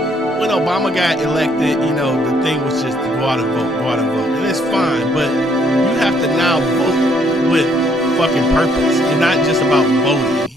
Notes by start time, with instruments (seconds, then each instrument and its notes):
Already playing: ambient pad C4 E4 A4 D5 F#5, shakuhachi E5
2.13 shakuhachi G4
2.60 shakuhachi A4
3.07 ambient pad E5
4.02 ambient pad F#4
4.47 shakuhachi B4
5.40 shakuhachi C5
6.34 shakuhachi B4
10.15 ambient pad A2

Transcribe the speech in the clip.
when Obama got elected, you know, the thing was just to go out and vote, go out and vote, and it's fine. But you have to now vote with fucking purpose. It's not just about voting.